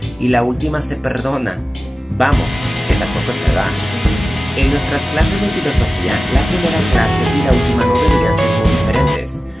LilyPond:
<<
  \new Staff \with { instrumentName = "Clean electric guitar" } { \time 4/4 \key e \major \tempo 4 = 104 r1 | r1 | r1 | fis'8 gis'4 b'8 b'8 cis''4 b'8 | }
  \new Staff \with { instrumentName = "Overdriven electric guitar" } { \time 4/4 \key e \major r1 | <e, b, e gis b gis'>8 <e gis b gis'>16 <e gis b gis'>16 <e, b, e gis b gis'>8 <e gis b gis'>16 <e gis b gis'>8. <e gis b gis'>16 <e gis b gis'>16 <e, b, e gis b gis'>8 <e gis b gis'>16 <e gis b gis'>16 | <dis b dis' fis'>8 <dis b dis' fis'>16 <b dis' fis'>16 <dis b dis' fis'>8 <dis b dis' fis'>16 <b dis' fis'>8. <dis b dis' fis'>16 <b dis' fis'>16 <dis b dis' fis'>8 <dis b dis' fis'>16 <b dis' fis'>16 | r8 <e gis b gis'>16 r16 <e gis b gis'>16 r8 <e gis b gis'>16 r8 <e gis b gis'>16 r16 <e gis b gis'>16 r8 <e gis b gis'>16 | }
  \new Staff \with { instrumentName = "Picked electric bass" } { \clef bass \time 4/4 \key e \major r1 | r1 | r1 | e,4 e,4 e4 e,8 d,16 r16 | }
  \new DrumStaff \with { instrumentName = "Drums" } \drummode { \time 4/4 hh4 hh4 hh4 hh4 | bd8 hh8 <bd sn>8 hh8 bd8 <hh sn>8 <bd sn>8 hh8 | bd8 hh8 <bd sn>8 hh8 bd8 sn8 <bd sn>16 sn16 sn16 sn16 | <cymc bd>8 hh8 <bd sn>8 hh8 bd8 hh8 <bd sn>8 hh8 | }
>>